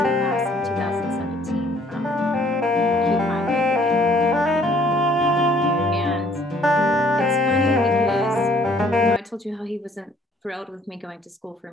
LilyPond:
<<
  \new Staff \with { instrumentName = "Bassoon" } { \time 4/4 \key c \minor \tempo 4 = 105 c'8 bes16 g4. r4 r16 d'8 | c'8 bes4 g8 c'8 bes4 d'16 ees'16 | f'2. r8 d'8~ | d'8 c'4 bes8 g16 a16 bes8 g16 aes16 bes8 | }
  \new Staff \with { instrumentName = "Nylon-string guitar" } { \time 4/4 \key c \minor << { <g bes ees'>8 <g bes ees'>8. <g bes ees'>8 <ees a c'>8. <ees a c'>8 r16 <ees a c'>8 <f a d'>16~ | <f a d'>8 r16 <f a d'>8 <f a d'>8. <f a d'>8 r16 <f a d'>8 <f a d'>8. | <aes c' f'>8 <aes c' f'>8. <aes c' f'>8 <f b d'>8. <f b d'>8 r16 <f b d'>8 <g bes>16~ | <g bes>8 <g bes ees'>8. <g bes ees'>8 <g bes ees'>8. <g bes ees'>8. <g bes ees'>8 <g bes ees'>16 | } \\ { c4 g,4 f,4 c4 | bes,4 f,4 bes,4 f,4 | d4 d4 g,4 d4 | c4 g,4 c4 g,4 | } >> }
>>